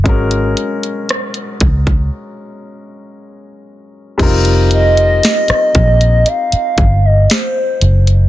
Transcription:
<<
  \new Staff \with { instrumentName = "Soft synth lead" } { \time 4/4 \key f \phrygian \tempo 4 = 58 r1 | r8 ees''4. f''8. ees''16 c''8. r16 | }
  \new Staff \with { instrumentName = "Grand piano" } { \time 4/4 \key f \phrygian <aes des' ges' bes'>1 | <g c' ees' f' bes'>1 | }
  \new Staff \with { instrumentName = "Fingered electric bass" } { \clef bass \time 4/4 \key f \phrygian aes,,8 r4 des,8 r2 | f,,4 r8 bes,,8 r8 g,,8 r8 ges,,8 | }
  \new DrumStaff \with { instrumentName = "Drums" } \drummode { \time 4/4 <hh bd>16 hh16 hh16 hh16 <hh ss>16 hh16 <hh bd>16 <hh bd>16 r4 r4 | <cymc hh bd>16 hh16 hh16 hh16 <hh sn>16 <hh ss>16 <hh bd>16 hh16 hh16 hh16 <hh bd>8 <hh sn>8 hh16 hh16 | }
>>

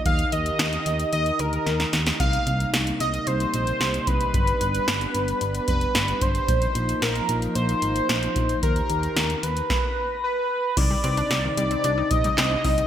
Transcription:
<<
  \new Staff \with { instrumentName = "Analog synth lead" } { \time 4/4 \key c \minor \tempo 4 = 112 f''8 ees''4. ees''8 bes'4 r8 | f''4 r8 ees''8 c''4. b'8~ | b'2~ b'8 b'4 c''8~ | c''4 bes'4 c''2 |
bes'4. b'4. b'4 | d''4. d''4 ees''4. | }
  \new Staff \with { instrumentName = "Synth arpeggio sound" } { \time 4/4 \key c \minor r1 | r1 | r1 | r1 |
r1 | ees16 g16 c'16 d'16 ees'16 ees16 g16 c'16 d'16 ees'16 r16 g16 c'16 d'16 ees'16 ees16 | }
  \new Staff \with { instrumentName = "Analog synth pad" } { \time 4/4 \key c \minor << { <ees g' bes'>1 | <c bes>1 | <b d'>1 | <bes ees'>1 |
<ees g' bes'>2 r2 | <c ees'>1 | } \\ { ees'1 | g1~ | g1 | f1 |
r1 | c'1 | } >> }
  \new Staff \with { instrumentName = "FM bass" } { \clef bass \time 4/4 \key c \minor ees,8 ees,8 ees,8 ees,8 ees,8 d,8 ees,8 ees,8 | c,8 c,8 c,8 c,8 c,8 bes,,8 c,8 c,8 | g,,8 g,,8 g,,8 g,,8 g,,8 f,,8 g,,8 g,,8 | bes,,8 bes,,8 bes,,8 bes,,8 bes,,8 aes,,8 bes,,8 bes,,8 |
ees,8 ees,8 ees,8 ees,8 r2 | c,8 c,8 c,8 c,8 c,8 bes,,8 c,8 c,8 | }
  \new DrumStaff \with { instrumentName = "Drums" } \drummode { \time 4/4 <hh bd>16 hh16 hh16 hh16 <hh sn>16 hh16 hh16 hh16 hh16 hh16 hh16 hh16 <hh sn>16 <hh sn>16 <hh sn>16 <hh sn>16 | <hh bd>16 hh16 hh16 hh16 <hh sn>16 hh16 hh16 hh16 hh16 hh16 hh16 hh16 <hh sn>16 hh16 <hh bd>16 hh16 | <hh bd>16 hh16 hh16 hh16 <hh sn>16 hh16 hh16 hh16 hh16 hh16 <hh bd>16 hh16 <hh sn>16 hh16 <hh bd>16 hh16 | <hh bd>16 hh16 hh16 hh16 <hh sn>16 hh16 hh16 hh16 hh16 hh16 hh16 hh16 <hh sn>16 hh16 <hh bd>16 hh16 |
<hh bd>16 hh16 hh16 hh16 <hh sn>16 hh16 hh16 hh16 <bd sn>4 r4 | <cymc hh bd>8 hh16 hh16 <hh sn>8 hh16 hh16 hh8 <hh bd>16 hh16 <hc hh sn>8 <hho bd>16 hh16 | }
>>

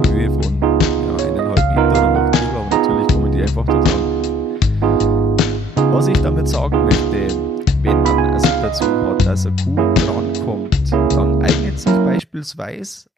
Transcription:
<<
  \new Staff \with { instrumentName = "Tine electric piano" } { \time 4/4 \key des \mixolydian \tempo 4 = 79 << { r4. des''16 ees''16 f''8 f''16 ges''16 aes''8 bes''8 | r1 | r2 \tuplet 3/2 { r8. ces'''16 aes''8 } f''16 ees''8. | r1 | } \\ { <ces' ees' f' aes'>8 r16 <ces' ees' f' aes'>4~ <ces' ees' f' aes'>16 r16 <ces' ees' f' bes'>4 r16 <ces' ees' f' aes'>8~ | <ces' ees' f' aes'>8 r16 <ces' ees' f' aes'>4~ <ces' ees' f' aes'>16 r16 <ces' ees' f' aes'>4 r16 <ces' ees' f' aes'>8~ | <ces' ees' f' aes'>8 r16 <ces' ees' f' aes'>4~ <ces' ees' f' aes'>16 r16 <ces' ees' f' aes'>4 r16 <ces' ees' f' ces''>8 | r8. <bes des' fes' aes'>4~ <bes des' fes' aes'>16 r16 <bes des' fes' aes'>4 r16 <bes des' fes' bes'>8 | } >> }
  \new Staff \with { instrumentName = "Fingered electric bass" } { \clef bass \time 4/4 \key des \mixolydian des,2 des,4.~ des,16 r16 | des,2 aes,,8 aes,,4 des8 | des,2 des,4.~ des,16 r16 | ges,2 des,8 des,4 ges8 | }
  \new DrumStaff \with { instrumentName = "Drums" } \drummode { \time 4/4 <hh bd>8 hh8 <hh bd sn>8 hh8 <hh bd>8 hh8 <hh sn>8 hh8 | <hh bd>8 hh8 <hh bd sn>8 hh8 <hh bd>8 hh8 <hh sn>8 hh8 | <hh bd>8 hh8 <hh bd sn>8 hh8 <hh bd>8 hh8 <hh sn>8 hh8 | <hh bd>8 hh8 <hh bd sn>8 hh8 <hh bd>8 hh8 <hh sn>8 hh8 | }
>>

